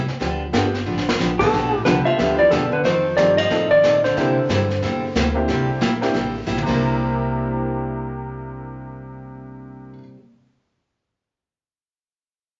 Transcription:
0.08 muted upright bass stroke, snare
0.20 D2 D3 F3 B3 D4 G4, brush sweep, snare
0.53 G1 D3 F3 A3 B3 D4 F4 G4, snare, hi-hat pedal
0.74 snare
0.86 A1 D3 F3 B3 D4 G4
0.98 snare
1.09 snare
1.19 A#1 D3 F3 B3 D4 G4, snare, hi-hat pedal
1.39 B2 A3 B3 D4 F4 A4, kick, crash
1.52 B1 D3 F3 B3 D4 G4, brush sweep, snare
1.85 C2 D3 F3 A3 B3 D4 F4 G4 B4, snare, hi-hat pedal
2.05 F3 E5, muted upright bass stroke
2.17 D2 D3 F3 A3 B3 D4 F4 G4, brush sweep, snare
2.39 E3 D5
2.51 E2 B2 D3 F3 B3 D4 G4 A4, snare, hi-hat pedal
2.72 D3 B4
2.84 F2 D#3 F3 C4 D#4 A4 C5, brush sweep, snare
3.16 G2 D#3 F3 A3 C4 D#4 F4 G4 A4 D5, snare, hi-hat pedal
3.37 F3 D#5, snare
3.50 A2 F3 A3 C4 D#4 F4 A4, brush sweep, snare
3.71 D#3 D5
3.83 A#2 F3 C4 D#4 A4, snare, hi-hat pedal
4.04 D3 C5, snare
4.16 C3 G3 A#3 C4 D4 E4 G4, brush sweep, snare
4.37 muted upright bass stroke
4.49 G2 C3 G3 A#3 E4 G4, snare, hi-hat pedal
4.70 snare
4.82 E2 C3 G3 A#3 E4 G4, brush sweep, snare
5.15 D2 C3 G3 A#3 E4 G4, snare, hi-hat pedal
5.34 A#3 C4 D4 E4 G4
5.48 C2 C3 G3 A#3 E4 G4, brush sweep, snare
5.81 A#1 C3 G3 A#3 E4 G4, snare, hi-hat pedal
6.01 A#3 C4 D4 E4 G4, snare
6.13 A1 C3 G3 A#3 E4 G4, brush sweep, snare
6.47 A#1 C3 G3 A#3 E4 G4, hi-hat pedal
6.58 mid tom
6.62 C3 C4
6.67 C2 G3 A#3 D4 E4 G4, kick, crash
6.71 E4 A#4

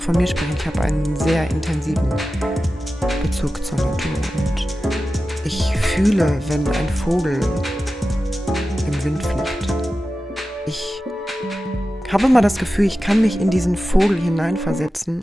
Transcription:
Already playing: D4 B4 C#5 A5
0.14 A1 B3 D4 F#4 A4 C#5, kick, closed hi-hat
0.29 E2, closed hi-hat
0.37 clap
0.52 kick, closed hi-hat
0.60 cross-stick, clap, closed hi-hat
0.75 B1, closed hi-hat, high conga
0.83 F#1 E4, closed hi-hat
1.05 closed hi-hat
1.16 A4 F#5 G#5, closed hi-hat
1.20 C#2 F#3 A3 C#4 E4 G#4
1.28 clap
1.51 D2 D4, closed hi-hat
1.65 clap, closed hi-hat
1.73 closed hi-hat
1.88 high conga
1.96 C2 D4 F4 A4 C5 E5, kick, closed hi-hat
2.03 F5
2.11 G2 D4 F4 A4 C5 E5, closed hi-hat
2.19 clap
2.34 kick, closed hi-hat, high conga
2.41 D4 F4 A4 C5 E5, cross-stick, closed hi-hat
2.56 D2, closed hi-hat
2.64 B1, kick, closed hi-hat, shekere
2.80 shekere
2.87 closed hi-hat, shekere
3.00 F#1 B3 D4 F#4 A4 B4 C#5, closed hi-hat, shekere
3.10 clap, shekere
3.24 C#5, kick, high conga, shekere
3.32 closed hi-hat, shekere
3.47 A5, closed hi-hat, shekere
3.55 closed hi-hat, shekere
3.70 shekere
3.78 A1 B3 D4 F#4 A4 C#5, kick, closed hi-hat, shekere
3.93 E2, closed hi-hat, shekere
4.01 clap, shekere
4.15 kick, closed hi-hat, shekere
4.23 cross-stick, clap, closed hi-hat, shekere
4.38 B1, closed hi-hat, high conga, shekere
4.46 F#1 F#4, closed hi-hat, shekere
4.52 A4
4.61 shekere
4.69 closed hi-hat, shekere
4.79 E5 G#5
4.84 C#2 F#3 A3 C#4 E4 G#4, closed hi-hat, shekere
4.91 clap, shekere
5.07 shekere
5.14 D2 D4, closed hi-hat, shekere
5.29 clap, closed hi-hat, shekere
5.36 closed hi-hat, shekere
5.44 C5
5.52 high conga, shekere
5.60 C2 D4 F4 A4 C5 E5 F5, kick, closed hi-hat, shekere
5.75 G2, closed hi-hat, shekere
5.82 D4 F4 A4 C5 E5, clap, shekere
5.97 kick, closed hi-hat, high conga, shekere
6.05 cross-stick, closed hi-hat, shekere
6.20 D2 D4 F4 A4 C5 E5, closed hi-hat, shekere
6.28 B1, kick, closed hi-hat, shekere
6.43 shekere
6.48 A5, closed hi-hat, shekere
6.65 F#1 B3 D4 F#4 A4 B4 C#5, closed hi-hat, shekere
6.73 clap, shekere
6.88 kick, high conga, shekere
6.96 closed hi-hat, shekere
7.07 C#5, closed hi-hat
7.12 shekere
7.19 closed hi-hat, shekere
7.34 shekere
7.42 A1 B3 D4 F#4 A4 C#5, kick, closed hi-hat, shekere
7.56 E2, closed hi-hat, shekere
7.64 clap, shekere
7.79 kick, closed hi-hat, shekere
7.86 cross-stick, clap, closed hi-hat, shekere
8.02 B1, closed hi-hat, high conga, shekere
8.10 F#1 F#4, closed hi-hat, shekere
8.25 shekere
8.33 closed hi-hat, shekere
8.43 A4 E5 G#5
8.47 C#2 F#3 A3 C#4 E4 G#4, closed hi-hat, shekere
8.55 clap, shekere
8.70 high conga, shekere
8.78 D2 F4, closed hi-hat, shekere
8.93 clap, closed hi-hat, shekere
9.01 closed hi-hat, shekere
9.12 D5, cross-stick, high conga
9.16 shekere
9.23 D4 F4 A4 C5 E5, kick, closed hi-hat, shekere
9.31 C6
9.38 D4 F4 A4 C5 E5, closed hi-hat, shekere
9.46 clap, shekere
9.61 kick, closed hi-hat, high conga, shekere
9.68 D2 D4 F4 A4 C5 E5, cross-stick, closed hi-hat, shekere
9.84 closed hi-hat, shekere
9.92 B1 A4
10.29 B3 D4 F#4 A4 C#5 B5
10.37 clap
11.06 B3 D4 F#4 A4 C#5
11.28 clap
11.43 high conga
11.51 clap
11.66 high conga
11.74 F#1 F#4
12.07 E5 G#5
12.11 F#3 A3 C#4 E4 G#4
12.19 clap
12.34 high conga
12.42 D2 D4
12.57 F5, clap
12.68 C5
12.87 D4 F4 A4 C5 E5
13.10 D4 F4 A4 C5 E5, clap
13.25 high conga
13.48 D4 F4 A4 C5 E5
13.56 B1
13.81 C#5
13.93 B3 D4 F#4 A4 B4 C#5
14.01 clap
14.15 A5
14.69 B3 D4 F#4 A4 C#5

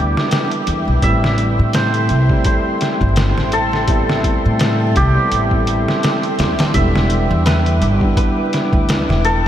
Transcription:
Already playing: D2 G3 B3 D4 E4 G4 A4 B4 E5 G5 D6
0.17 snare
0.31 snare, closed hi-hat
0.51 closed hi-hat
0.67 E2, closed hi-hat
0.88 B1
1.02 A1 G3 A3 C4 E4 A4 E5 C6, kick, closed hi-hat
1.24 snare
1.38 closed hi-hat
1.59 A2
1.73 C5, snare, closed hi-hat
1.94 closed hi-hat
2.09 C2, closed hi-hat
2.29 G3 A3 C4 E4, kick
2.44 C5, kick, closed hi-hat
2.81 snare, closed hi-hat
3.01 G1, kick
3.16 snare, closed hi-hat
3.38 A1, snare
3.52 A4, closed hi-hat
3.73 snare
3.87 G3 B3 C4 E4, kick, closed hi-hat
4.09 snare
4.24 kick, closed hi-hat
4.46 A2
4.59 snare, closed hi-hat
4.96 C2 G4, kick, closed hi-hat
5.15 G3 B3 C4 E4
5.32 A1, closed hi-hat
5.51 kick
5.67 closed hi-hat
5.88 snare
6.03 snare, closed hi-hat
6.23 closed hi-hat
6.39 E2, snare, closed hi-hat
6.59 A1, snare, closed hi-hat
6.74 E1 G3 B3 D4 E4 B4 E5 D6, kick, closed hi-hat
6.96 snare
7.10 closed hi-hat
7.31 E2
7.46 B4, snare, closed hi-hat
7.66 closed hi-hat
7.81 G1, closed hi-hat
8.01 G3 B3 D4 E4, kick
8.17 B4, kick, closed hi-hat
8.53 snare, closed hi-hat
8.73 D2, kick
8.89 snare, closed hi-hat
9.09 E1, snare
9.25 A4, closed hi-hat

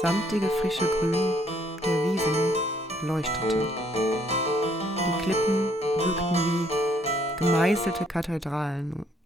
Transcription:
0.06 E3 D4 B4
0.42 D3
0.77 C3 A4
1.13 D3 G#4
1.47 E3
1.82 D3 B4
2.17 C3 E4 A4
2.25 G4
2.34 A4
2.55 C5
2.90 D5
3.24 B2 E5
3.42 A2
3.61 C3
3.77 B2
3.94 A2 D5
4.12 B2
4.29 C3 E4 C5
4.46 D3
4.63 E3
4.81 G3
4.97 F3 B4
5.13 E3
5.31 C3 A4
5.82 D3
5.99 E3 C5
6.17 F3
6.34 E3 E4 C#5
6.70 D3 D5
7.04 C#3 E5
7.42 D3 F5
7.47 E5
7.55 F5
7.75 A#2

